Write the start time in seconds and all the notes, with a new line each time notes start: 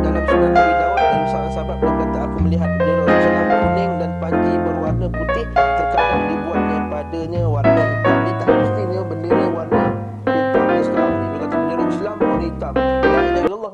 Already playing: C#2 F3 G#3 C4 D#4
0.15 D#5
0.28 F3 G#3 C4 F4 C#5
0.55 G#4 C5 F5
0.97 A#4 E5 G5
1.13 C2
1.82 G3 A#3 D4 E4
2.38 F2
2.64 D#5
2.80 C5
3.06 G#3 C4 D#4 F4 G#4 C5 D#5
3.49 A4 C5 F5, muted upright bass stroke
3.62 F2
4.31 A3 C4 D#4 F4
4.87 A#1
5.14 D#5
5.29 C#5
5.56 G#4 C#5 F5
5.98 B4 D5 G#5
6.11 E2 G#3 B3 D4 F#4
6.53 G#3 B3 D4 F#4
7.22 G#1
7.35 A1
7.64 F#3 B3 C#4 E4 E5
7.77 D#5
8.04 F#3 B3 C#4 E4 F#4 C#5
8.47 A1 F#3 A#3 C4 D#4 F#4 C5
8.60 G#1
9.30 F#3 A#3 C4 D#4
9.71 G#2 G3 A#3 C4 F4, muted upright bass stroke
9.85 G#1
10.27 C4
10.54 G3 A#3 C4 D#4 G4
10.69 F4
10.96 B3 E4
11.09 G1
11.39 D4
11.52 B3 E4
11.77 F3 B3 D4 D#4
12.20 G3 A#3 C4 D#4
12.33 C2
12.76 C4
13.03 G3 A#3 C4 D#4 G4
13.17 F4
13.34 D4
13.43 A#3 D#4